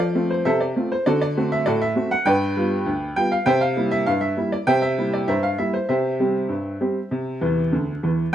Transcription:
Already playing: F3
0.00 D5
0.15 A3 C4 F4
0.30 C5
0.45 C3 A4 C5 E5
0.61 D5
0.76 A3 C4 F4
0.92 C5
1.06 D3 F#4 A4 D5
1.21 D5
1.37 A3 C4 F#4
1.52 E5
1.66 A2 F#4 A4 D5
1.82 E5
1.96 A3 C4 F#4
2.11 F#5
2.26 G2 B4 D5 G5
2.56 G3 B3 F4
2.86 D2
3.16 G3 B3 F4 G5
3.32 F5
3.46 C3 C5 E5 G5
3.61 F5
3.77 G3 A#3 E4
3.91 E5
4.06 G2 F5
4.21 E5
4.37 G3 A#3 E4
4.52 D5
4.67 C3 C5 E5 G5
4.82 E5
4.98 G3 A#3 E4
5.13 D5
5.28 G2 A#4 C5 E5
5.43 F5
5.58 G3 A#3 E4 E5
5.74 C5
5.89 C3 G4 C5 E5
6.19 G3 C4 G4
6.49 G2
6.81 G3 C4 G4
7.11 C3
7.41 E2 E3
7.72 D2 D3
8.03 E2 E3

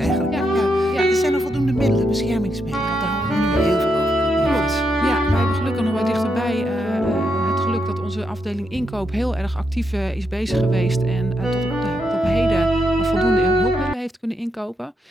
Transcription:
0.00 E2 G3 B3
0.05 D4 E4
0.09 F#5
0.40 G4
0.98 F#4
1.50 B1
1.75 A1 A3 B3 E4 C#5
1.80 G4
2.72 C#4
3.25 C#2
3.30 D4
3.52 D2 A3 D4 C#5
3.56 E4 F#4
4.41 C#2
4.46 D4
5.00 D4 E4 F#4
5.28 F#2
5.33 C#4
5.65 B3
5.92 A3
6.24 B3
6.82 A3
6.99 F#2 F#3 A#3 C#4
7.04 E4 F#4
7.11 C#4
8.74 C#2
10.48 B1 F#3 A3 C#5
10.53 D4 E4
11.43 B3
11.71 D4
11.96 muted upright bass stroke
12.00 E4
12.23 F#1
13.16 F#4
13.75 D4

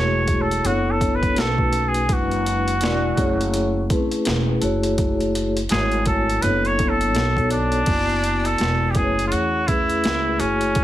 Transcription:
Already playing: E1 A3 E4 F#4 G#4 C#5
0.28 kick, closed hi-hat
0.42 A4
0.51 closed hi-hat
0.63 F#1 B3 D4 E4 F#4 A4 C#5, closed hi-hat
0.91 A4
0.98 B3 D4 E4 A4 C#5, kick, closed hi-hat
1.15 B4
1.23 kick, closed hi-hat
1.35 B1 A3 C#4 D#4 F#4 A4, snare, closed hi-hat
1.39 A4
1.43 B4
1.58 kick
1.73 closed hi-hat
1.89 G#4
1.94 closed hi-hat
2.07 F#1 G#3 D4 E4 F#4 B4, kick, closed hi-hat
2.13 F#4
2.31 closed hi-hat
2.46 closed hi-hat
2.68 closed hi-hat
2.81 E1 G#3 D4 E4 F#4 D5, snare, closed hi-hat
3.16 F#1 A3 C#4 E4 G#4 C#5, kick, closed hi-hat
3.41 closed hi-hat
3.54 closed hi-hat
3.90 A3 C4 E4 G#4 B4, kick, closed hi-hat
3.97 C#4
4.11 closed hi-hat
4.25 E1, snare, closed hi-hat
4.61 F#1 A3 E4 F#4 G#4 C#5, closed hi-hat
4.83 closed hi-hat
4.98 kick, closed hi-hat
5.21 closed hi-hat
5.35 closed hi-hat
5.57 closed hi-hat
5.69 G#1 A3 E4 F#4 G#4 C#5 G#5, snare, closed hi-hat
5.92 closed hi-hat
6.06 A4, kick, closed hi-hat
6.29 closed hi-hat
6.42 F#1 B3 D4 E4 A4 B4 C#5, closed hi-hat
6.65 C#5, closed hi-hat
6.78 B3 D4 E4 A4, kick, closed hi-hat
6.89 A4
7.01 closed hi-hat
7.14 B1 B3 D#4 F#4 A4, snare, closed hi-hat
7.37 kick, closed hi-hat
7.50 D4, closed hi-hat
7.72 closed hi-hat
7.86 F#1 B3 E4 F#4 D5 G#5, kick, closed hi-hat, crash
8.09 closed hi-hat
8.24 closed hi-hat
8.45 A4, closed hi-hat
8.58 E1, snare, closed hi-hat
8.91 A3 G4, closed hi-hat
8.95 F#1 C#4 E4 G#4 B4, kick
9.03 C#5
9.19 closed hi-hat
9.27 F4
9.32 E2 F#4, closed hi-hat
9.67 A3 C#4 E4 G#4 B4, kick, closed hi-hat
9.89 closed hi-hat
10.04 C#2, snare, closed hi-hat
10.38 F#1 A3 C#4 E4 F#4 G#4 C#5, closed hi-hat
10.61 closed hi-hat
10.75 kick, closed hi-hat

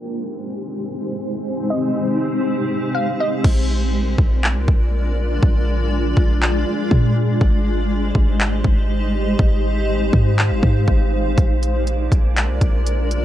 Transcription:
Already playing: G#3 C4 D#4 G4 C5
1.46 G4
1.70 D#5
2.95 F5
3.20 D#5
3.44 A#1 G#3 D4 F4 A#4 D5, kick, crash
4.18 A#1, kick
4.44 clap
4.56 C2
4.68 A#1, kick
5.43 A#1 G#4, kick
6.17 A#1, kick
6.42 clap
6.91 A#2, kick
7.41 G#1 D#4 G4 C5 D#5, kick
8.15 G#1, kick
8.41 clap
8.65 G#1, kick
9.39 G#1 F5, kick
10.13 G#2, kick
10.39 clap
10.51 G1
10.63 G#2, kick
10.88 G#1, kick
11.38 A#1 G#3 A#3 D4 F4 G#4 A#4 D5, kick, closed hi-hat
11.63 closed hi-hat
11.87 closed hi-hat
12.12 A#1, kick, closed hi-hat
12.37 clap, closed hi-hat
12.49 C2
12.61 A#1, kick, closed hi-hat
12.87 closed hi-hat
13.11 closed hi-hat

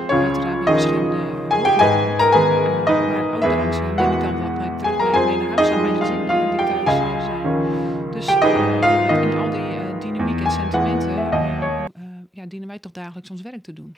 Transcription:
Already playing: F2 F3 G#3 C4 F4 G4 G#4 C5 F5 G5
0.09 C#2 C#4 F4 G#4 C#5
0.67 D#3 F3 C#4 D#4 G#4 D#5
1.51 G#4 G#5
1.65 G4 G5
1.79 G#2 G#4 B4 D#5 G#5
2.19 A#4 A#5
2.32 D#3 G#3 B3 G#4 B4 G#5
2.87 D#4 B4 D#5
3.42 E2 E4 G#4 B4 E5
3.98 E3 G#3 B3 F#4 B4 F#5
4.84 G#4 G#5
4.99 A#4 A#5
5.13 F2 G#4 C5 G#5
5.58 D#4 G#4 D#5
5.72 F3 G3 G#3
6.01 F4 F5
6.29 F4 F5
6.59 G4 G5
6.86 C#2 G#4 D#5 F5 G#5
7.44 D#3 F3 C#4
8.28 G4 G5
8.42 D#4 G#4 B4 D#5
8.55 G#2
8.82 F4 F5
9.09 D#3 G#3 B3 D#4 B4 D#5
10.19 E2
10.46 G#5
10.73 E3 G#3 B3 F#5
11.17 E5
11.32 D#2 D#5
11.62 C#5

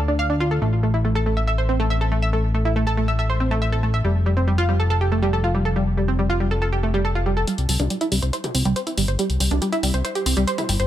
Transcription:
Already playing: D2
0.08 D4
0.19 F5
0.30 D4
0.40 F4
0.51 A4
0.62 A1 A3
0.83 A3
0.94 E4
1.05 A3
1.15 A4
1.26 A3
1.37 E5
1.48 E5
1.58 C5
1.69 C4
1.80 A3
1.90 E5
2.01 A4
2.12 A3
2.22 E5
2.33 A3
2.55 A3
2.65 E4
2.76 A3
2.87 A4
2.98 A3
3.08 E5
3.19 E5
3.30 C5
3.40 C4
3.51 A3
3.62 E5
3.73 A4
3.83 A3
3.94 E5
4.05 F1 G3
4.26 G3
4.37 C4
4.47 G3
4.58 F4
4.69 G3
4.80 A4
4.90 A4
5.01 G4
5.12 A3
5.22 G3
5.33 A4
5.44 F4
5.55 G3
5.65 A4
5.76 G3
5.97 G3
6.08 C4
6.19 G3
6.30 F4
6.40 G3
6.51 A4
6.62 A4
6.72 G4
6.83 A3
6.94 G3
7.05 A4
7.15 F4
7.26 G3
7.37 A4
7.47 G3, closed hi-hat
7.58 C2, closed hi-hat
7.69 C2 G3, open hi-hat
7.80 C2 D4, closed hi-hat, mid tom
7.90 G3, closed hi-hat
8.01 E4, closed hi-hat
8.12 C2 G3, open hi-hat
8.22 C2 C5, closed hi-hat
8.33 C5, closed hi-hat
8.44 G4, closed hi-hat, mid tom
8.55 C2 C4, open hi-hat
8.65 C2 G3, closed hi-hat
8.76 C5, closed hi-hat
8.87 E4, closed hi-hat
8.97 G1 G3, open hi-hat
9.08 G1 C5, closed hi-hat
9.19 G3, closed hi-hat
9.30 C2, closed hi-hat
9.40 C2 G3, open hi-hat
9.51 C2 D4, closed hi-hat, mid tom
9.62 G3, closed hi-hat
9.73 E4, closed hi-hat
9.83 C2 G3, open hi-hat
9.94 C2 C5, closed hi-hat
10.05 C5, closed hi-hat
10.15 G4, closed hi-hat
10.26 C2 C4, open hi-hat
10.37 C2 G3, closed hi-hat
10.47 C5, closed hi-hat
10.58 E4, closed hi-hat, mid tom
10.69 G1 G3, open hi-hat
10.80 G1 C5, closed hi-hat

